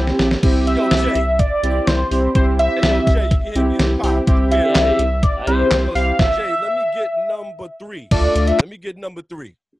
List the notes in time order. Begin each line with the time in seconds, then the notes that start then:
Already playing: C2 C4 E4 G4
0.07 snare
0.19 A#1, snare
0.31 snare
0.43 C2 C4 E4 G4, kick, closed hi-hat, crash
0.67 E5, closed hi-hat
0.91 C2, snare, closed hi-hat
1.15 C2, closed hi-hat
1.39 D5, kick, closed hi-hat
1.63 C2 C4 E4 G4, closed hi-hat
1.87 C2 C5, snare, closed hi-hat
2.11 C2 C4 E4 G4, open hi-hat
2.35 C2 C4 E4 G4 C5, kick, closed hi-hat
2.59 E5, closed hi-hat
2.83 C2, snare, closed hi-hat
3.07 C2, kick, closed hi-hat
3.31 kick, closed hi-hat
3.55 C2 C4 E4 G4, closed hi-hat
3.79 C2, snare, closed hi-hat
4.03 C2 C4 E4 G4, open hi-hat
4.27 C2 C4 E4 G4, kick, closed hi-hat
4.51 E5, closed hi-hat
4.75 C2, snare, clap, closed hi-hat
4.99 C2, closed hi-hat
5.23 D5, kick, closed hi-hat
5.47 C2 C4 E4 G4 C5, closed hi-hat
5.71 C2, snare, clap, closed hi-hat
5.95 C2 C4 E4 G4 F5, open hi-hat
6.19 E5, kick, snare
8.11 D2 A3 D4 F4 A4 D5, kick, closed hi-hat, crash
8.35 D2, closed hi-hat
8.47 E5, closed hi-hat